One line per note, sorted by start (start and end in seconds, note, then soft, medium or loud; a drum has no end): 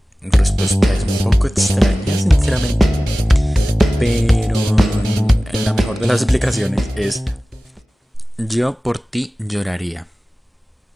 0.34 0.55 G1 loud
0.34 kick loud
0.34 closed hi-hat medium
0.46 closed hi-hat medium
0.58 0.69 G2 medium
0.58 open hi-hat loud
0.70 0.81 G2 medium
0.70 closed hi-hat medium
0.83 1.04 G1 medium
0.83 kick loud
0.83 snare loud
0.83 closed hi-hat medium
0.95 closed hi-hat soft
1.07 1.18 G2 medium
1.07 open hi-hat loud
1.20 1.31 G2 medium
1.20 closed hi-hat medium
1.32 1.43 G1 medium
1.32 kick loud
1.32 closed hi-hat medium
1.57 1.68 G2 medium
1.57 open hi-hat loud
1.69 1.80 G2 medium
1.69 closed hi-hat medium
1.82 1.92 G1 medium
1.82 kick loud
1.82 snare loud
1.82 closed hi-hat medium
2.07 2.28 G2 medium
2.07 open hi-hat loud
2.18 closed hi-hat medium
2.31 2.52 D2 loud
2.31 kick loud
2.31 closed hi-hat medium
2.44 open hi-hat medium
2.56 2.67 A1 medium
2.56 open hi-hat loud
2.69 2.79 A1 medium
2.69 closed hi-hat medium
2.81 3.03 D2 medium
2.81 kick loud
2.81 snare loud
2.81 closed hi-hat medium
2.94 closed hi-hat medium
3.06 3.17 A1 medium
3.06 open hi-hat loud
3.18 3.29 A1 medium
3.18 closed hi-hat medium
3.30 3.52 D2 medium
3.30 kick loud
3.30 closed hi-hat medium
3.56 3.66 A1 medium
3.56 kick medium
3.56 open hi-hat loud
3.68 3.78 A1 medium
3.68 closed hi-hat medium
3.80 4.02 D2 medium
3.80 kick loud
3.80 snare loud
3.80 closed hi-hat medium
3.93 closed hi-hat medium
4.05 4.26 A1 medium
4.05 open hi-hat loud
4.18 closed hi-hat medium
4.29 4.51 A1 medium
4.29 kick loud
4.29 closed hi-hat medium
4.42 closed hi-hat medium
4.55 4.65 A2 medium
4.55 open hi-hat loud
4.67 4.78 A2 medium
4.67 closed hi-hat medium
4.78 5.00 A1 medium
4.78 kick loud
4.78 snare loud
4.78 closed hi-hat medium
4.92 closed hi-hat medium
5.04 5.15 A2 medium
5.04 open hi-hat loud
5.16 5.27 A2 medium
5.16 closed hi-hat medium
5.29 5.40 A1 medium
5.29 kick loud
5.29 closed hi-hat loud
5.54 5.64 A2 medium
5.54 open hi-hat loud
5.66 5.77 A2 loud
5.66 closed hi-hat medium
5.78 5.89 A1 medium
5.78 kick loud
5.78 snare loud
5.78 closed hi-hat medium
6.03 6.25 A2 medium
6.03 open hi-hat medium
6.16 closed hi-hat medium
6.29 6.50 C2 loud
6.29 kick loud
6.29 closed hi-hat medium
6.41 open hi-hat medium
6.53 6.64 C3 medium
6.53 open hi-hat loud
6.65 6.76 C3 medium
6.65 closed hi-hat medium
6.78 6.99 C2 medium
6.78 kick loud
6.78 snare loud
6.78 closed hi-hat medium
6.89 closed hi-hat medium
7.02 7.13 C3 medium
7.02 open hi-hat loud
7.15 7.26 C3 medium
7.15 closed hi-hat medium
7.27 7.38 C2 loud
7.27 kick loud
7.27 closed hi-hat medium
7.52 7.63 C3 medium
7.52 kick medium
7.52 open hi-hat loud
7.65 7.75 C3 medium
7.65 closed hi-hat medium
7.77 7.88 C2 medium
7.77 kick loud
7.77 snare loud
7.77 closed hi-hat medium
7.89 closed hi-hat medium
8.01 8.12 C3 medium
8.01 open hi-hat loud
8.15 closed hi-hat medium